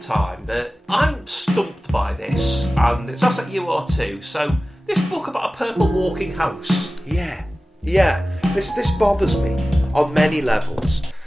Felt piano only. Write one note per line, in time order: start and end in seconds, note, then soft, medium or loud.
0.00 2.26 F3 medium
0.00 2.28 D#4 medium
0.00 2.29 G4 medium
0.00 2.31 G#4 medium
2.28 5.74 C3 medium
2.28 5.76 A#3 medium
2.35 5.78 E4 medium
2.35 5.80 C#5 medium
5.75 9.22 F3 medium
5.75 9.24 D#4 medium
5.83 9.25 G4 medium
5.83 9.27 G#4 medium
8.00 8.39 D#5 medium
8.43 8.67 G5 medium
8.68 8.84 G#5 medium
8.86 9.26 A#5 medium
9.23 11.11 C3 medium
9.23 11.11 A#3 medium
9.30 11.11 E4 medium
9.30 11.11 C#5 medium